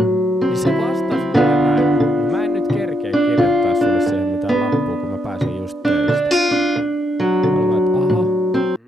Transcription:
0, 0, Header, 1, 2, 480
1, 0, Start_track
1, 0, Tempo, 677201
1, 945, Time_signature, 4, 2, 24, 8
1, 6208, End_track
2, 0, Start_track
2, 0, Title_t, "Steel-string acoustic guitar"
2, 0, Program_c, 0, 25
2, 0, Note_on_c, 0, 45, 59
2, 0, Note_on_c, 0, 54, 61
2, 294, Note_on_c, 0, 60, 54
2, 432, Note_off_c, 0, 45, 0
2, 460, Note_on_c, 0, 50, 60
2, 470, Note_on_c, 0, 64, 59
2, 772, Note_off_c, 0, 60, 0
2, 789, Note_on_c, 0, 60, 56
2, 908, Note_off_c, 0, 50, 0
2, 927, Note_off_c, 0, 64, 0
2, 933, Note_off_c, 0, 60, 0
2, 946, Note_off_c, 0, 54, 0
2, 951, Note_on_c, 0, 43, 66
2, 954, Note_on_c, 0, 50, 59
2, 960, Note_on_c, 0, 59, 58
2, 968, Note_on_c, 0, 62, 52
2, 972, Note_on_c, 0, 65, 64
2, 1255, Note_off_c, 0, 59, 0
2, 1258, Note_on_c, 0, 59, 57
2, 1394, Note_off_c, 0, 43, 0
2, 1411, Note_off_c, 0, 50, 0
2, 1419, Note_on_c, 0, 50, 62
2, 1868, Note_off_c, 0, 50, 0
2, 1911, Note_on_c, 0, 50, 61
2, 2218, Note_off_c, 0, 62, 0
2, 2221, Note_on_c, 0, 62, 59
2, 2355, Note_off_c, 0, 50, 0
2, 2389, Note_off_c, 0, 65, 0
2, 2392, Note_on_c, 0, 50, 64
2, 2398, Note_on_c, 0, 65, 61
2, 2698, Note_off_c, 0, 62, 0
2, 2701, Note_on_c, 0, 62, 55
2, 2836, Note_off_c, 0, 50, 0
2, 2850, Note_off_c, 0, 59, 0
2, 2852, Note_off_c, 0, 65, 0
2, 2879, Note_on_c, 0, 43, 69
2, 3182, Note_on_c, 0, 59, 63
2, 3319, Note_off_c, 0, 43, 0
2, 3348, Note_on_c, 0, 50, 60
2, 3793, Note_off_c, 0, 50, 0
2, 3834, Note_on_c, 0, 50, 67
2, 4141, Note_off_c, 0, 62, 0
2, 4144, Note_on_c, 0, 62, 56
2, 4276, Note_off_c, 0, 50, 0
2, 4310, Note_on_c, 0, 50, 68
2, 4316, Note_off_c, 0, 62, 0
2, 4316, Note_on_c, 0, 62, 58
2, 4472, Note_off_c, 0, 62, 0
2, 4472, Note_on_c, 0, 65, 48
2, 4615, Note_on_c, 0, 62, 56
2, 4755, Note_off_c, 0, 50, 0
2, 4771, Note_off_c, 0, 59, 0
2, 4790, Note_on_c, 0, 38, 71
2, 4793, Note_off_c, 0, 65, 0
2, 5101, Note_on_c, 0, 54, 63
2, 5234, Note_off_c, 0, 38, 0
2, 5269, Note_on_c, 0, 50, 66
2, 5713, Note_off_c, 0, 50, 0
2, 5738, Note_on_c, 0, 45, 64
2, 6051, Note_off_c, 0, 62, 0
2, 6054, Note_on_c, 0, 60, 60
2, 6187, Note_off_c, 0, 45, 0
2, 6208, Note_off_c, 0, 54, 0
2, 6208, Note_off_c, 0, 60, 0
2, 6208, End_track
0, 0, End_of_file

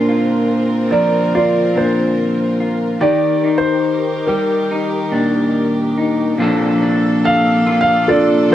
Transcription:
0, 0, Header, 1, 4, 480
1, 0, Start_track
1, 0, Key_signature, -2, "major"
1, 0, Tempo, 843882
1, 1713, Time_signature, 4, 2, 24, 8
1, 4858, End_track
2, 0, Start_track
2, 0, Title_t, "Grand piano"
2, 0, Program_c, 0, 0
2, 0, Note_on_c, 0, 62, 55
2, 0, Note_on_c, 0, 70, 74
2, 256, Note_off_c, 0, 70, 0
2, 517, Note_on_c, 0, 74, 70
2, 740, Note_off_c, 0, 62, 0
2, 759, Note_off_c, 0, 74, 0
2, 767, Note_on_c, 0, 65, 49
2, 767, Note_on_c, 0, 74, 68
2, 1008, Note_off_c, 0, 74, 0
2, 1009, Note_on_c, 0, 72, 62
2, 1458, Note_off_c, 0, 72, 0
2, 1696, Note_off_c, 0, 65, 0
2, 1712, Note_on_c, 0, 74, 77
2, 1715, Note_on_c, 0, 67, 53
2, 2010, Note_off_c, 0, 74, 0
2, 2035, Note_on_c, 0, 72, 85
2, 2410, Note_off_c, 0, 72, 0
2, 2421, Note_off_c, 0, 67, 0
2, 2425, Note_on_c, 0, 70, 57
2, 2430, Note_on_c, 0, 67, 42
2, 3368, Note_off_c, 0, 70, 0
2, 3370, Note_off_c, 0, 67, 0
2, 4126, Note_on_c, 0, 77, 83
2, 4433, Note_off_c, 0, 77, 0
2, 4441, Note_on_c, 0, 77, 81
2, 4593, Note_on_c, 0, 65, 58
2, 4594, Note_on_c, 0, 69, 60
2, 4601, Note_on_c, 0, 74, 82
2, 4602, Note_off_c, 0, 77, 0
2, 4821, Note_off_c, 0, 74, 0
2, 4834, Note_off_c, 0, 65, 0
2, 4835, Note_off_c, 0, 69, 0
2, 4858, End_track
3, 0, Start_track
3, 0, Title_t, "Clean electric guitar"
3, 0, Program_c, 1, 27
3, 0, Note_on_c, 1, 46, 58
3, 0, Note_on_c, 1, 62, 45
3, 50, Note_on_c, 1, 65, 44
3, 522, Note_on_c, 1, 53, 48
3, 527, Note_on_c, 1, 70, 47
3, 585, Note_off_c, 1, 62, 0
3, 761, Note_off_c, 1, 65, 0
3, 767, Note_on_c, 1, 65, 41
3, 989, Note_off_c, 1, 46, 0
3, 995, Note_on_c, 1, 46, 43
3, 1001, Note_on_c, 1, 62, 40
3, 1473, Note_off_c, 1, 65, 0
3, 1480, Note_on_c, 1, 65, 42
3, 1685, Note_off_c, 1, 46, 0
3, 1687, Note_off_c, 1, 65, 0
3, 1710, Note_on_c, 1, 51, 61
3, 1713, Note_off_c, 1, 70, 0
3, 1716, Note_off_c, 1, 53, 0
3, 1716, Note_on_c, 1, 67, 52
3, 1727, Note_off_c, 1, 62, 0
3, 1955, Note_on_c, 1, 63, 45
3, 2428, Note_off_c, 1, 67, 0
3, 2433, Note_on_c, 1, 55, 44
3, 2435, Note_on_c, 1, 67, 46
3, 2673, Note_off_c, 1, 63, 0
3, 2680, Note_on_c, 1, 63, 40
3, 2910, Note_on_c, 1, 46, 42
3, 2913, Note_on_c, 1, 62, 43
3, 3392, Note_off_c, 1, 63, 0
3, 3399, Note_on_c, 1, 63, 42
3, 3604, Note_off_c, 1, 51, 0
3, 3605, Note_off_c, 1, 46, 0
3, 3606, Note_off_c, 1, 55, 0
3, 3606, Note_off_c, 1, 62, 0
3, 3609, Note_off_c, 1, 63, 0
3, 3630, Note_on_c, 1, 46, 71
3, 3634, Note_on_c, 1, 53, 57
3, 3636, Note_off_c, 1, 67, 0
3, 3640, Note_on_c, 1, 62, 56
3, 3643, Note_on_c, 1, 65, 56
3, 3650, Note_on_c, 1, 69, 67
3, 3876, Note_off_c, 1, 62, 0
3, 3878, Note_on_c, 1, 62, 53
3, 4117, Note_off_c, 1, 69, 0
3, 4119, Note_on_c, 1, 69, 55
3, 4358, Note_off_c, 1, 65, 0
3, 4360, Note_on_c, 1, 65, 56
3, 4598, Note_off_c, 1, 62, 0
3, 4601, Note_on_c, 1, 62, 50
3, 4831, Note_off_c, 1, 53, 0
3, 4833, Note_on_c, 1, 53, 55
3, 4858, Note_off_c, 1, 46, 0
3, 4858, Note_off_c, 1, 53, 0
3, 4858, Note_off_c, 1, 62, 0
3, 4858, Note_off_c, 1, 65, 0
3, 4858, Note_off_c, 1, 69, 0
3, 4858, End_track
4, 0, Start_track
4, 0, Title_t, "String section"
4, 0, Program_c, 2, 48
4, 0, Note_on_c, 2, 50, 55
4, 0, Note_on_c, 2, 60, 56
4, 0, Note_on_c, 2, 65, 51
4, 0, Note_on_c, 2, 70, 69
4, 1689, Note_off_c, 2, 50, 0
4, 1691, Note_off_c, 2, 65, 0
4, 1696, Note_off_c, 2, 60, 0
4, 1697, Note_off_c, 2, 70, 0
4, 1709, Note_on_c, 2, 67, 50
4, 1709, Note_on_c, 2, 70, 63
4, 1711, Note_on_c, 2, 51, 57
4, 3613, Note_off_c, 2, 67, 0
4, 3614, Note_off_c, 2, 51, 0
4, 3614, Note_off_c, 2, 70, 0
4, 3632, Note_on_c, 2, 69, 79
4, 3633, Note_on_c, 2, 58, 64
4, 3636, Note_on_c, 2, 62, 65
4, 3639, Note_on_c, 2, 48, 76
4, 4858, Note_off_c, 2, 48, 0
4, 4858, Note_off_c, 2, 58, 0
4, 4858, Note_off_c, 2, 62, 0
4, 4858, Note_off_c, 2, 69, 0
4, 4858, End_track
0, 0, End_of_file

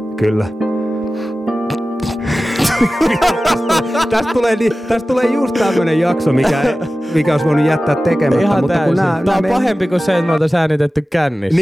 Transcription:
0, 0, Header, 1, 2, 480
1, 0, Start_track
1, 0, Key_signature, -2, "minor"
1, 0, Tempo, 576923
1, 1229, Time_signature, 4, 2, 24, 8
1, 8634, End_track
2, 0, Start_track
2, 0, Title_t, "Synth keys"
2, 0, Program_c, 0, 88
2, 0, Control_c, 0, 64, 127
2, 0, Note_on_c, 0, 57, 91
2, 0, Note_on_c, 0, 63, 85
2, 0, Note_on_c, 0, 67, 86
2, 0, Note_on_c, 0, 72, 104
2, 503, Note_off_c, 0, 57, 0
2, 503, Note_on_c, 0, 57, 84
2, 507, Note_off_c, 0, 63, 0
2, 507, Note_on_c, 0, 63, 74
2, 512, Note_off_c, 0, 67, 0
2, 512, Note_on_c, 0, 67, 78
2, 515, Note_off_c, 0, 72, 0
2, 515, Note_on_c, 0, 72, 96
2, 944, Note_off_c, 0, 57, 0
2, 946, Note_off_c, 0, 63, 0
2, 948, Note_off_c, 0, 67, 0
2, 950, Note_off_c, 0, 72, 0
2, 1224, Note_on_c, 0, 58, 81
2, 1225, Note_on_c, 0, 65, 77
2, 1230, Note_on_c, 0, 67, 76
2, 1232, Note_on_c, 0, 74, 99
2, 1239, Control_c, 0, 64, 0
2, 1389, Control_c, 0, 64, 127
2, 1811, Note_off_c, 0, 58, 0
2, 1811, Note_off_c, 0, 65, 0
2, 1813, Note_off_c, 0, 67, 0
2, 1815, Note_off_c, 0, 74, 0
2, 2196, Note_on_c, 0, 86, 65
2, 2201, Note_on_c, 0, 77, 51
2, 2307, Note_off_c, 0, 86, 0
2, 2309, Note_off_c, 0, 77, 0
2, 2313, Note_on_c, 0, 84, 68
2, 2425, Note_off_c, 0, 84, 0
2, 2436, Note_on_c, 0, 82, 70
2, 2441, Note_on_c, 0, 74, 59
2, 2547, Note_off_c, 0, 82, 0
2, 2549, Note_off_c, 0, 74, 0
2, 2554, Note_on_c, 0, 81, 72
2, 2561, Note_on_c, 0, 72, 60
2, 2666, Note_off_c, 0, 81, 0
2, 2669, Note_off_c, 0, 72, 0
2, 2672, Note_on_c, 0, 79, 73
2, 2675, Note_on_c, 0, 70, 59
2, 2785, Note_off_c, 0, 79, 0
2, 2786, Note_off_c, 0, 70, 0
2, 2799, Note_on_c, 0, 77, 63
2, 2805, Note_on_c, 0, 69, 54
2, 2908, Note_off_c, 0, 69, 0
2, 2911, Note_on_c, 0, 58, 91
2, 2914, Note_on_c, 0, 65, 90
2, 2918, Note_on_c, 0, 69, 84
2, 2921, Control_c, 0, 64, 0
2, 2921, Note_on_c, 0, 74, 103
2, 3022, Note_off_c, 0, 77, 0
2, 3079, Control_c, 0, 64, 127
2, 3678, Note_off_c, 0, 58, 0
2, 3680, Note_off_c, 0, 65, 0
2, 3682, Note_off_c, 0, 69, 0
2, 3683, Note_off_c, 0, 74, 0
2, 4349, Note_on_c, 0, 58, 84
2, 4350, Note_on_c, 0, 65, 77
2, 4353, Note_on_c, 0, 69, 79
2, 4359, Note_on_c, 0, 74, 95
2, 4787, Note_off_c, 0, 58, 0
2, 4788, Note_off_c, 0, 65, 0
2, 4789, Note_off_c, 0, 69, 0
2, 4792, Note_off_c, 0, 74, 0
2, 5069, Note_on_c, 0, 58, 83
2, 5072, Note_on_c, 0, 63, 77
2, 5076, Note_on_c, 0, 67, 81
2, 5081, Control_c, 0, 64, 0
2, 5081, Note_on_c, 0, 72, 94
2, 5200, Control_c, 0, 64, 127
2, 5653, Note_off_c, 0, 58, 0
2, 5655, Note_off_c, 0, 63, 0
2, 5657, Note_off_c, 0, 67, 0
2, 5659, Note_off_c, 0, 72, 0
2, 6029, Note_on_c, 0, 81, 60
2, 6034, Note_on_c, 0, 72, 56
2, 6143, Note_off_c, 0, 81, 0
2, 6146, Note_off_c, 0, 72, 0
2, 6150, Note_on_c, 0, 79, 71
2, 6155, Note_on_c, 0, 70, 57
2, 6263, Note_off_c, 0, 79, 0
2, 6266, Note_off_c, 0, 70, 0
2, 6271, Note_on_c, 0, 77, 71
2, 6277, Note_on_c, 0, 69, 63
2, 6384, Note_off_c, 0, 77, 0
2, 6387, Note_off_c, 0, 69, 0
2, 6394, Note_on_c, 0, 75, 76
2, 6396, Note_on_c, 0, 67, 62
2, 6506, Note_off_c, 0, 75, 0
2, 6507, Note_off_c, 0, 67, 0
2, 6509, Note_on_c, 0, 74, 70
2, 6518, Note_on_c, 0, 65, 60
2, 6623, Note_off_c, 0, 74, 0
2, 6628, Note_off_c, 0, 65, 0
2, 6630, Note_on_c, 0, 72, 64
2, 6637, Note_on_c, 0, 63, 57
2, 6743, Note_on_c, 0, 58, 95
2, 6746, Note_on_c, 0, 62, 90
2, 6751, Note_on_c, 0, 67, 84
2, 6755, Note_on_c, 0, 74, 104
2, 6761, Control_c, 0, 64, 0
2, 6858, Note_off_c, 0, 72, 0
2, 6861, Note_off_c, 0, 63, 0
2, 6906, Control_c, 0, 64, 127
2, 7514, Note_off_c, 0, 58, 0
2, 7516, Note_off_c, 0, 62, 0
2, 7518, Note_off_c, 0, 67, 0
2, 7520, Note_off_c, 0, 74, 0
2, 8310, Note_on_c, 0, 79, 61
2, 8316, Note_on_c, 0, 70, 53
2, 8424, Note_off_c, 0, 79, 0
2, 8427, Note_off_c, 0, 70, 0
2, 8431, Note_on_c, 0, 82, 67
2, 8436, Note_on_c, 0, 74, 63
2, 8544, Note_off_c, 0, 82, 0
2, 8547, Note_off_c, 0, 74, 0
2, 8555, Note_on_c, 0, 86, 75
2, 8559, Note_on_c, 0, 77, 65
2, 8634, Note_off_c, 0, 77, 0
2, 8634, Note_off_c, 0, 86, 0
2, 8634, End_track
0, 0, End_of_file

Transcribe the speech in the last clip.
Kyllä. Vittu, tästä, tulee, tästä, tulee, tästä tulee just tämmönen jakso, mikä, mikä olisi voinut jättää tekemättä. Ihan mutta täysin. kun nää, Tää on meidän- pahempi kuin se, että me oltaisiin äänitetty kännissä.